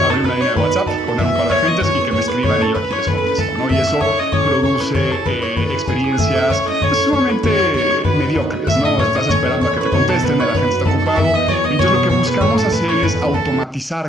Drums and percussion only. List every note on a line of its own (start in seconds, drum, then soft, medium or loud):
0.10 bodhran medium
0.17 bodhran soft
0.24 bodhran medium
0.41 bodhran medium
0.56 bodhran medium
0.86 bodhran medium
1.04 bodhran soft
1.19 bodhran medium
1.36 bodhran medium
1.42 bodhran soft
1.50 bodhran medium
1.67 bodhran soft
1.81 bodhran medium
2.13 bodhran medium
2.29 bodhran medium
2.44 bodhran medium
2.61 bodhran medium
2.68 bodhran soft
2.76 bodhran medium
2.93 bodhran medium
3.07 bodhran medium
3.38 bodhran medium
3.55 bodhran medium
3.70 bodhran medium
3.87 bodhran medium
3.95 bodhran soft
4.01 bodhran medium
4.32 bodhran medium
4.63 bodhran medium
4.80 bodhran medium
4.95 bodhran medium
5.12 bodhran soft
5.19 bodhran soft
5.26 bodhran medium
5.43 bodhran medium
5.57 bodhran medium
5.87 bodhran medium
6.04 bodhran medium
6.18 bodhran medium
6.35 bodhran medium
6.42 bodhran soft
6.50 bodhran medium
6.67 bodhran medium
6.82 bodhran medium
7.13 bodhran medium
7.29 bodhran medium
7.43 bodhran medium
7.60 bodhran medium
7.67 bodhran soft
7.74 bodhran medium
7.91 bodhran medium
7.98 bodhran soft
8.05 bodhran medium
8.36 bodhran medium
8.67 bodhran medium
8.83 bodhran medium
8.98 bodhran medium
9.15 bodhran medium
9.29 bodhran medium
9.61 bodhran medium
9.78 bodhran medium
9.92 bodhran medium
10.09 bodhran medium
10.16 bodhran soft
10.23 bodhran medium
10.41 bodhran medium
10.55 bodhran medium
10.86 bodhran medium
11.02 bodhran medium
11.17 bodhran medium
11.34 bodhran medium
11.41 bodhran soft
11.48 bodhran medium
11.65 bodhran medium
11.79 bodhran medium
12.10 bodhran medium
12.26 bodhran medium
12.41 bodhran medium
12.57 bodhran medium
12.64 bodhran soft
12.71 bodhran medium
12.88 bodhran medium
13.03 bodhran medium
13.34 bodhran medium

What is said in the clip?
abrir una línea de WhatsApp, poner un par de agentes y que me escriban y yo aquí les contesto, ¿no? Y eso produce eh, experiencias, pues, sumamente mediocres, ¿no? Estás esperando a que te contesten, el agente está ocupado. Entonces, lo que buscamos hacer es automatizar